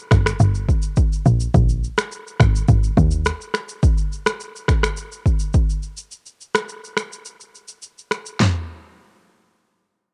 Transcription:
0.11 G1, finger snap, kick, cross-stick, shaker
0.26 finger snap, cross-stick, shaker
0.40 G1, shaker
0.55 shaker
0.69 kick, shaker
0.82 shaker
0.96 kick, shaker
1.12 shaker
1.26 A#1, shaker
1.40 shaker
1.54 A#1, kick, shaker
1.69 shaker
1.84 shaker
1.98 finger snap, cross-stick, shaker
2.12 shaker
2.27 shaker
2.40 G#1, finger snap, kick, cross-stick, shaker
2.55 shaker
2.68 G#1, kick, shaker
2.83 shaker
2.97 D#2, kick, shaker
3.11 shaker
3.25 finger snap, cross-stick, shaker
3.41 shaker
3.54 finger snap, cross-stick, shaker
3.69 shaker
3.83 kick, shaker
3.98 shaker
4.12 shaker
4.26 finger snap, cross-stick, shaker
4.40 shaker
4.56 shaker
4.68 finger snap, kick, cross-stick, shaker
4.83 finger snap, cross-stick, shaker
4.97 shaker
5.12 shaker
5.26 kick, shaker
5.39 shaker
5.54 kick, shaker
5.70 shaker
5.83 shaker
5.97 shaker
6.11 shaker
6.26 shaker
6.41 shaker
6.55 finger snap, cross-stick, shaker
6.69 shaker
6.84 shaker
6.97 finger snap, cross-stick, shaker
7.13 shaker
7.25 shaker
7.41 shaker
7.55 shaker
7.68 shaker
7.82 shaker
7.98 shaker
8.11 finger snap, cross-stick, shaker
8.26 shaker
8.40 snare, floor tom

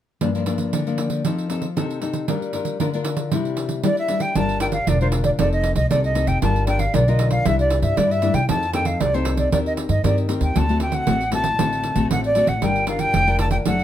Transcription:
0.21 G2 F3 A#3 D4, pandeiro
0.35 F3 A#3 D4, pandeiro
0.46 F3 A#3 D4, pandeiro
0.58 pandeiro
0.73 D3, pandeiro
0.87 F3 A#3 D4, pandeiro
0.98 pandeiro
1.10 pandeiro
1.25 F3 C4 D#4 A4, pandeiro
1.38 pandeiro
1.50 C4 D#4 A4, pandeiro
1.62 pandeiro
1.76 C3 C4 D#4 A4, pandeiro
1.90 pandeiro
2.02 C4 D#4 A4, pandeiro
2.13 pandeiro
2.28 G3 D4 F4 A#4, pandeiro
2.42 pandeiro
2.53 D4 F4 A#4, pandeiro
2.65 pandeiro
2.80 D3 D4 F4 A#4, pandeiro
2.94 D4 F4 A#4, pandeiro
3.05 pandeiro
3.17 pandeiro
3.32 C3 G3 D4 E4, pandeiro
3.45 pandeiro
3.57 pandeiro
3.69 pandeiro
3.83 G3 D4 E4 D5, pandeiro
3.97 E5, pandeiro
4.08 G3 D4 E4, pandeiro
4.20 G5, pandeiro
4.35 G1 G3 D4 F4 A#4 A5, pandeiro
4.49 pandeiro
4.60 D4 F4 A#4 G5, pandeiro
4.72 F5, pandeiro
4.87 E1 D3 D4 F4 A#4 D5, pandeiro
5.01 D4 F4 A#4 C5, pandeiro
5.12 pandeiro
5.24 D5, pandeiro
5.39 F1 F3 C4 D#4 A4 D5, pandeiro
5.53 D#5, pandeiro
5.64 pandeiro
5.75 C2 D#5, pandeiro
5.91 C2 C3 C4 D#4 A4 D5, pandeiro
6.04 D#5, pandeiro
6.15 C4 D#4 A4, pandeiro
6.27 F1 G5, pandeiro
6.42 G1 G3 D4 F4 A#4 A5, pandeiro
6.56 pandeiro
6.67 D4 F4 A#4 G5, pandeiro
6.79 F5, pandeiro
6.94 B1 D3 D4 F4 A#4 D5, pandeiro
7.08 D4 F4 A#4 D#5, pandeiro
7.19 pandeiro
7.31 F5, pandeiro
7.45 C2 C3 G3 D4 E4 E5, pandeiro
7.59 D5, pandeiro
7.70 pandeiro
7.82 G2 E5, pandeiro
7.97 G2 G3 D4 E4 D5, pandeiro
8.11 E5, pandeiro
8.22 G3 D4 E4, pandeiro
8.34 C3 G5, pandeiro
8.49 F2 F3 C4 D#4 A4 A5, pandeiro
8.63 pandeiro
8.73 C4 D#4 A4 G5, pandeiro
8.85 F5, pandeiro
9.01 C2 C3 D5, pandeiro
9.14 C4 D#4 A4 C5, pandeiro
9.25 pandeiro
9.37 D5, pandeiro
9.52 D#2 D#3 C4 G4 A#4 D5, pandeiro
9.66 D#5, pandeiro
9.77 pandeiro
9.89 G2 D#5, pandeiro
10.04 G2 D#3 C4 G4 A#4 D5, pandeiro
10.18 pandeiro
10.29 C4 G4 A#4, pandeiro
10.41 D#2 G5, pandeiro
10.55 D2 D3 A3 C4 F#4 A5, pandeiro
10.69 A3 C4 F#4, pandeiro
10.80 G5, pandeiro
10.92 F#5, pandeiro
11.07 A1 A2 A3 C4 F#4, pandeiro
11.21 pandeiro
11.32 A3 C4 F#4 A5, pandeiro
11.44 pandeiro
11.59 A1 D3 A3 C4 F#4, pandeiro
11.73 pandeiro
11.84 pandeiro
11.95 A1 A3 C4 F#4, pandeiro
12.11 A1 A2 F#5, pandeiro
12.24 D5, pandeiro
12.35 A3 C4 F#4, pandeiro
12.47 A1 F#5, pandeiro
12.62 G1 G3 D4 F4 A#4 G5, pandeiro
12.76 pandeiro
12.87 D4 F4 A#4 F5, pandeiro
12.99 G5, pandeiro
13.14 F1 D3, pandeiro
13.27 D4 F4 A#4, pandeiro
13.39 A5, pandeiro
13.51 G5, pandeiro
13.65 F#1 F#3 A3 D4 A4 F#5, pandeiro
13.79 pandeiro

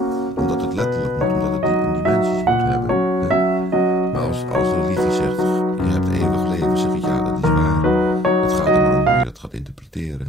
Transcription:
Already playing: A#3 C#4 F#4 D#5
0.37 A#3 C#4 F#4
0.78 B2 B4
1.21 F#3 D#4 F#4 C#5
1.63 F#3 D#4 F#4 D#5
2.05 F#3 D#4 F#4 E5
2.47 A#2 F#5
2.89 F#3 C#4 F#4 C#5
3.31 F#3 C#4 F#4 E5
3.72 F#3 C#4 F#4 D#5
4.15 B2
4.55 F#3 D#4 F#4 C#5
4.97 F#3 D#4 F#4 B4
5.38 F#3 D#4 F#4
5.79 F#2
6.20 F#3 D#4 F#4
6.62 F#3 D#4 F#4
7.03 F#3 D#4 F#4
7.43 D#2 A#4
7.84 F#3 D#4 F#4 B4
8.25 F#3 D#4 F#4 C#5
8.67 F#3 D#4 F#4 D#5
9.06 B2 F5

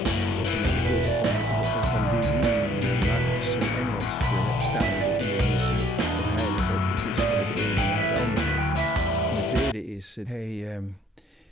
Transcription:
0.05 F#1 A2 F#3, kick, snare, closed hi-hat
0.44 A2 E3, snare, closed hi-hat
0.65 E1 E2 B2 G4, kick, closed hi-hat
0.85 B4
1.03 D5, closed hi-hat
1.24 A1 E2 C#3 E5, snare, closed hi-hat
1.63 E2 B2, closed hi-hat
1.83 B1 E2 D3, kick, closed hi-hat
2.07 D5
2.22 C#2, closed hi-hat
2.42 D2 E2 C#3 D5, kick, snare, closed hi-hat
2.64 B4
2.81 B1 E2 B2 G4, closed hi-hat
3.01 E1 E2 B2 B4, kick, closed hi-hat
3.40 G#1, closed hi-hat
3.61 A1 E2 C#3, snare, closed hi-hat
4.00 E2 B2, closed hi-hat
4.21 B1 E2 D3 B5, kick, closed hi-hat
4.60 G5, closed hi-hat
4.80 G#1 E2 C#3 E5, kick, snare, closed hi-hat
5.01 D5
5.19 E2 B2 B4, closed hi-hat
5.39 B1 B2 F#3 A#4, kick, closed hi-hat
5.60 A4
5.78 G4, closed hi-hat
5.98 E2 B2 G#3 D4, snare, closed hi-hat
6.20 D#4
6.37 B2 F#3, closed hi-hat
6.58 F#2 B2 A3, kick, closed hi-hat
6.97 G#2, closed hi-hat
7.17 A2 B2 G#3 D5, kick, snare, closed hi-hat
7.38 A4
7.56 G#1 B2 F#3 B4, closed hi-hat
7.77 A1 A2 E3 G5, kick, closed hi-hat
7.98 E5
8.15 C#2 A4, closed hi-hat
8.36 D2 A2 F#3 B4, snare, closed hi-hat
8.58 G5
8.75 A2 E3 E5, closed hi-hat
8.96 E2 A2 G3, kick, closed hi-hat
9.35 closed hi-hat
9.55 C#2 A2 F#3, kick, snare, closed hi-hat

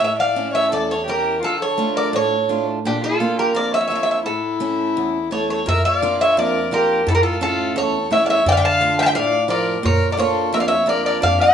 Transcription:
Already playing: C#5
0.00 A2 E5
0.19 D5 F5
0.36 A3 C#4 E4
0.54 C#5 E5
0.71 E2 A4 D5
0.88 A4 C#5
1.06 E3 C#4 E4 G4 A#4
1.42 D3 F4 A4
1.61 A4 C#5
1.78 A3 D4 F4
1.96 A#4 D5
2.13 A2 A4 C#5
2.49 A3 D4 F4
2.85 A#2 D4 G4
3.04 F4 A4
3.20 A#3 D4 F4
3.39 G4 A#4
3.54 F2 A#4 D5
3.74 C#5 E5
3.81 E5
3.88 A#3 D4 E5
3.92 F4 E5
4.03 E5
4.11 E5
4.26 A2 E4 A4
4.60 A3 C#4 E4
4.97 E2
5.31 A3 C#4 E4 A4 C#5
5.50 A4 C#5
5.66 A#2 A#4 E5, darbuka dum
5.85 D5 F5
6.02 A#3 D4 F4, darbuka tek
6.20 C#5 E5, darbuka tek
6.37 F2 A#4 D5, darbuka tek
6.71 A#3 D4 F4 A#4, darbuka tek
6.76 G4
7.07 A2 E4 A4, darbuka dum
7.15 G4 A#4
7.23 F4 A4
7.41 A3 C#4 A4 E5, darbuka tek
7.45 F4
7.59 darbuka tek
7.76 E2 A4 C#5, darbuka tek
8.11 A3 C#4 E4 C#5 E5, darbuka tek
8.25 D5 F5, darbuka tek
8.30 C#5 E5
8.46 D3 D5 G5, darbuka dum
8.51 D5 F5
8.56 E5 G5
8.65 F5 A5
8.81 A3 D4 F4, darbuka tek
8.99 E5 F5 G5 A5
9.06 E5 G5
9.15 A2 D5 F5, darbuka tek
9.48 F3 D4 F4 A#4 D5, darbuka tek
9.68 darbuka tek
9.83 A#2 A#4 C#5, darbuka dum
10.12 A#4 D5
10.17 A#3 D4 F4 A4 C#5, darbuka tek
10.53 F2 A#4 E5, darbuka tek
10.60 D5 F5
10.68 C#5 E5
10.72 darbuka tek
10.86 A#3 D4 F4 D5, darbuka tek
10.90 A#4
11.06 A#4 D5
11.22 F2 D5 F5, darbuka dum
11.41 E5 G5

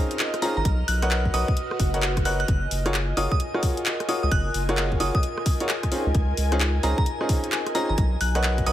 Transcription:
Already playing: C4 C#4 D#4 F4 G#4 A#4 D#5 F6
0.11 closed hi-hat
0.19 clap
0.34 cross-stick, closed hi-hat
0.42 C4 C#4 D#4 F4 G#4 A#5, open hi-hat
0.57 G#1 A#5
0.65 B1 F#4, kick, closed hi-hat
0.77 B4
0.88 B1 F#6, open hi-hat
1.02 A#4 B4 C#5 D#5 F#5, cross-stick, closed hi-hat
1.11 clap
1.25 kick
1.34 B1 A#4 B4 C#5 D#5 F#5 D#6, open hi-hat
1.48 kick
1.57 closed hi-hat, swell
1.71 cross-stick
1.80 F#1, kick, open hi-hat
1.94 A#4 B4 C#5 D#5 F#5, closed hi-hat
2.02 clap
2.17 kick, cross-stick, closed hi-hat
2.25 A#4 B4 C#5 D#5 F#5 F#6, open hi-hat
2.40 F#6, closed hi-hat
2.48 F#1 F4 G#5, kick, closed hi-hat
2.71 F#1, open hi-hat
2.86 F4 F#4 G#4 A#4 C#5, cross-stick, closed hi-hat
2.94 clap
3.14 F#1 F4 F#4 G#4 A#4 C#5 D#6, open hi-hat
3.32 D#6, kick
3.40 closed hi-hat
3.54 F4 F#4 G#4 A#4 C#5, cross-stick
3.63 kick, open hi-hat
3.77 closed hi-hat
3.86 clap
4.00 cross-stick, closed hi-hat
4.09 F4 F#4 G#4 A#4 C#5 D#6, open hi-hat
4.23 C#2 D#6
4.31 F#1 F#6, kick, closed hi-hat
4.54 F#1, open hi-hat
4.69 F4 F#4 G#4 A#4 C#5, cross-stick, closed hi-hat
4.77 clap
4.92 kick
5.00 F#1 F4 F#4 G#4 A#4 C#5 D#6, open hi-hat
5.15 D#6, kick
5.23 closed hi-hat
5.38 cross-stick
5.46 kick, open hi-hat
5.60 F4 F#4 G#4 A#4 C#5, closed hi-hat
5.69 clap
5.83 kick, cross-stick, closed hi-hat
5.92 C4 C#4 D#4 F4 G#4, open hi-hat
6.06 C#2
6.15 C#2, kick, closed hi-hat
6.37 C#2, open hi-hat
6.52 C4 C#4 D#4 F4 G#4, cross-stick, closed hi-hat
6.60 clap
6.83 C#2 C4 C#4 D#4 F4 G#4 A#5, open hi-hat
6.98 A#5, kick
7.06 closed hi-hat
7.21 C4 C#4 D#4 F4 G#4, cross-stick
7.29 kick, open hi-hat
7.44 closed hi-hat
7.52 clap
7.67 cross-stick, closed hi-hat
7.75 C4 C#4 D#4 F4 G#4 A#5, open hi-hat
7.89 G#1 A#5
7.98 B1 F#4, kick, closed hi-hat
8.21 B1 F#6, open hi-hat
8.35 A#4 B4 C#5 D#5 F#5, cross-stick, closed hi-hat
8.44 clap
8.52 B4
8.58 kick, closed hi-hat
8.66 B1 A#4 B4 C#5 D#5 F#5 D#6, open hi-hat

